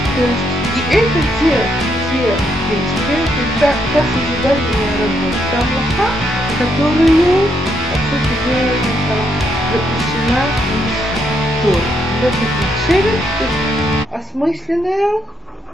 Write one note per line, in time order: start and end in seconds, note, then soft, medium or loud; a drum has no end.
0.05 0.60 F#1 loud
0.05 0.63 F#2 medium
0.05 0.63 C#3 medium
0.05 0.63 F#3 loud
0.05 kick loud
0.05 open hi-hat soft
0.63 0.91 E2 medium
0.63 0.92 E3 loud
0.63 0.92 B3 loud
0.63 0.93 E4 loud
0.63 snare medium
0.63 open hi-hat medium
0.93 1.20 D2 medium
0.93 1.21 D3 medium
0.93 1.22 A3 medium
0.93 1.22 D4 medium
0.93 kick medium
1.22 1.50 A1 medium
1.22 1.50 A2 loud
1.22 1.50 E3 medium
1.22 1.51 A3 loud
1.22 kick medium
1.22 open hi-hat medium
1.50 1.79 B1 medium
1.50 1.79 B2 medium
1.50 1.80 F#3 medium
1.50 1.79 B3 medium
1.80 2.35 E2 medium
1.80 2.38 E3 medium
1.80 2.38 B3 medium
1.80 2.39 E4 loud
1.80 snare medium
1.80 open hi-hat soft
2.38 2.94 F#1 medium
2.38 2.96 F#2 medium
2.38 2.96 C#3 medium
2.38 2.97 F#3 medium
2.38 kick medium
2.38 open hi-hat medium
2.96 3.25 E2 medium
2.96 3.26 E3 medium
2.96 3.26 B3 medium
2.96 3.26 E4 loud
2.96 snare loud
2.96 open hi-hat soft
3.26 3.54 D2 medium
3.26 3.55 D3 medium
3.26 3.56 A3 medium
3.26 3.56 D4 loud
3.26 kick medium
3.56 3.83 A1 medium
3.56 3.84 A2 medium
3.56 3.84 E3 medium
3.56 3.85 A3 medium
3.56 snare medium
3.71 snare soft
3.85 4.13 B1 medium
3.85 4.13 B2 medium
3.85 4.14 F#3 medium
3.85 4.14 B3 medium
3.99 high tom medium
4.14 4.70 E2 medium
4.14 4.72 E3 medium
4.14 4.72 B3 medium
4.14 4.73 E4 medium
4.14 mid tom medium
4.43 floor tom medium
4.58 floor tom medium
4.72 5.28 F#1 medium
4.72 5.30 F#2 medium
4.72 5.31 C#3 medium
4.72 5.31 F#3 medium
4.72 kick medium
4.72 open hi-hat medium
5.32 5.59 E2 medium
5.32 5.60 E3 medium
5.32 5.60 B3 medium
5.32 5.61 E4 loud
5.32 snare medium
5.32 open hi-hat soft
5.61 5.88 D2 medium
5.61 5.89 D3 medium
5.61 5.90 A3 medium
5.61 5.90 D4 loud
5.61 kick loud
5.90 6.17 A1 medium
5.90 6.18 A2 medium
5.90 6.19 E3 loud
5.90 6.19 A3 medium
5.90 kick medium
5.90 open hi-hat soft
6.20 6.47 B1 loud
6.20 6.48 B2 medium
6.20 6.48 F#3 medium
6.20 6.48 B3 medium
6.49 7.03 G1 medium
6.49 7.06 G2 medium
6.49 7.07 D3 medium
6.49 7.07 G3 medium
6.49 snare loud
6.49 open hi-hat soft
7.07 7.62 F#1 medium
7.07 7.65 F#2 medium
7.07 7.65 C#3 loud
7.07 7.66 F#3 loud
7.07 kick medium
7.07 open hi-hat medium
7.66 7.93 E2 medium
7.66 7.94 E3 medium
7.66 7.94 B3 loud
7.66 7.94 E4 loud
7.66 snare medium
7.66 open hi-hat medium
7.95 8.22 D2 medium
7.95 8.23 D3 medium
7.95 8.24 A3 loud
7.95 8.24 D4 loud
7.95 kick loud
8.24 8.51 A1 medium
8.24 8.53 A2 medium
8.24 8.53 E3 loud
8.24 8.53 A3 loud
8.24 kick loud
8.24 open hi-hat medium
8.53 8.80 B1 loud
8.53 8.81 B2 medium
8.53 8.82 F#3 medium
8.53 8.82 B3 medium
8.82 9.37 G1 medium
8.82 9.40 G2 medium
8.82 9.40 D3 medium
8.82 9.40 G3 medium
8.82 snare loud
8.82 open hi-hat medium
9.41 9.95 E1 medium
9.41 9.98 E2 medium
9.41 9.98 B2 medium
9.41 9.99 E3 medium
9.41 kick medium
9.41 open hi-hat medium
9.99 10.26 D2 medium
9.99 10.27 D3 medium
9.99 10.28 A3 medium
9.99 10.28 D4 loud
9.99 snare medium
9.99 open hi-hat soft
10.28 10.56 B1 medium
10.28 10.57 B2 medium
10.28 10.57 F#3 medium
10.28 10.57 B3 loud
10.28 kick loud
10.57 10.85 F#1 medium
10.57 10.86 F#2 medium
10.57 10.86 C#3 medium
10.57 10.86 F#3 loud
10.57 kick loud
10.57 open hi-hat soft
10.86 11.13 A1 medium
10.86 11.16 A2 medium
10.86 11.17 E3 medium
10.86 11.17 A3 medium
11.15 11.71 D2 medium
11.15 11.74 D3 medium
11.15 11.74 A3 medium
11.15 11.74 D4 medium
11.15 snare loud
11.15 open hi-hat soft
11.74 12.28 E1 medium
11.74 12.32 E2 medium
11.74 12.32 B2 loud
11.74 12.32 E3 medium
11.74 kick loud
11.74 open hi-hat medium
12.32 12.60 D2 medium
12.32 12.61 D3 medium
12.32 12.61 A3 medium
12.32 12.61 D4 loud
12.32 snare loud
12.32 open hi-hat medium
12.62 12.89 B1 medium
12.62 12.90 B2 medium
12.62 12.90 F#3 loud
12.62 12.90 B3 medium
12.62 kick loud
12.91 13.18 F#1 medium
12.91 13.19 F#2 medium
12.91 13.20 C#3 medium
12.91 13.20 F#3 medium
12.91 kick medium
12.91 open hi-hat medium
13.21 13.48 A1 medium
13.21 13.48 A2 medium
13.21 13.49 E3 medium
13.21 13.48 A3 medium
13.49 14.03 D2 medium
13.49 14.05 D3 medium
13.49 14.05 A3 medium
13.49 14.05 D4 medium
13.49 snare medium
13.79 mid tom medium
13.93 floor tom medium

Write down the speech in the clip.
То есть и это те те действия, то есть та, та созидательная работа, та млаха, которую, по сути дела, то есть нам запрещена из Торы. Лехет махшевет, то есть осмысленная